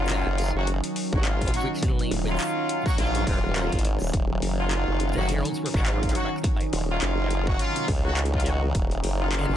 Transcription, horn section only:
0.00 0.51 F#3 medium
0.00 0.51 C#4 medium
0.00 0.51 D#4 medium
0.00 0.51 F4 medium
0.55 0.67 F#3 medium
0.55 0.67 C#4 medium
0.55 0.67 D#4 medium
0.55 0.67 F#4 loud
1.13 1.23 F#3 medium
1.13 1.23 C#4 medium
1.13 1.23 D#4 medium
1.13 1.23 F#4 loud
1.25 1.51 F#3 medium
1.25 1.51 C#4 medium
1.25 1.51 D#4 medium
1.25 1.51 F4 medium
1.54 1.69 F#3 medium
1.54 1.69 C#4 medium
1.54 1.69 D#4 medium
1.54 1.69 F#4 loud
2.28 2.82 F#3 medium
2.28 2.82 C#4 medium
2.28 2.82 D#4 medium
2.28 2.82 F4 loud
2.85 2.96 F#3 loud
2.85 2.96 C#4 medium
2.85 2.96 D#4 medium
2.85 2.96 F#4 loud
2.98 3.24 F#3 loud
2.98 3.24 C#4 medium
2.98 3.24 D#4 medium
2.98 3.24 F4 loud
3.26 3.52 F#3 medium
3.26 3.52 C#4 medium
3.26 3.52 D#4 medium
3.26 3.52 F4 loud
3.55 3.78 F#3 medium
3.55 3.78 C#4 medium
3.55 3.78 D#4 medium
3.55 3.78 F4 loud
4.59 5.12 F#3 medium
4.59 5.12 C#4 medium
4.59 5.13 D#4 medium
4.59 5.13 F4 loud
5.16 5.28 F#3 medium
5.16 5.28 C#4 medium
5.16 5.28 D#4 medium
5.16 5.28 F#4 medium
5.74 5.84 F#3 medium
5.74 5.84 C#4 medium
5.74 5.84 D#4 medium
5.74 5.84 F#4 loud
5.86 6.12 F#3 medium
5.86 6.12 C#4 medium
5.86 6.12 D#4 medium
5.86 6.12 F4 medium
6.15 6.31 F#3 medium
6.15 6.31 C#4 medium
6.15 6.31 D#4 medium
6.15 6.31 F#4 loud
6.89 7.43 F#3 medium
6.89 7.43 C#4 medium
6.89 7.43 D#4 medium
6.89 7.43 F4 loud
7.47 7.57 F#3 loud
7.47 7.57 C#4 medium
7.47 7.57 D#4 medium
7.47 7.57 F#4 loud
7.59 7.85 F#3 loud
7.59 7.85 C#4 medium
7.59 7.85 D#4 medium
7.59 7.85 F4 loud
8.04 8.16 F#3 medium
8.04 8.16 C#4 medium
8.04 8.16 D#4 medium
8.04 8.16 F#4 loud
8.33 8.44 F#3 medium
8.33 8.44 C#4 medium
8.33 8.44 D#4 medium
8.33 8.44 F4 medium
8.46 8.62 F#3 medium
8.46 8.62 C#4 medium
8.46 8.62 D#4 medium
8.46 8.62 F#4 medium
9.20 9.56 F#3 medium
9.20 9.56 C#4 medium
9.20 9.56 D#4 medium
9.20 9.56 F4 medium

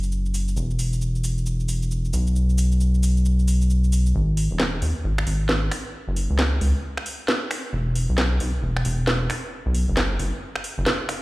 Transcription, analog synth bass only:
0.00 0.55 F#1 medium
0.57 2.12 E1 medium
2.13 4.13 B1 medium
4.15 4.49 G#1 loud
4.51 4.81 D#1 medium
4.82 4.94 D#2 medium
5.04 5.25 G#1 medium
5.27 5.70 G#1 medium
6.08 6.27 F#1 loud
6.30 6.60 C#2 medium
6.61 6.73 C#2 medium
7.73 8.07 E1 loud
8.09 8.39 B1 medium
8.40 8.53 B1 medium
8.63 8.83 E1 medium
8.85 9.28 E1 medium
9.66 9.85 B1 loud
9.88 10.18 F#1 medium
10.19 10.32 F#1 medium
10.78 10.86 F#1 loud

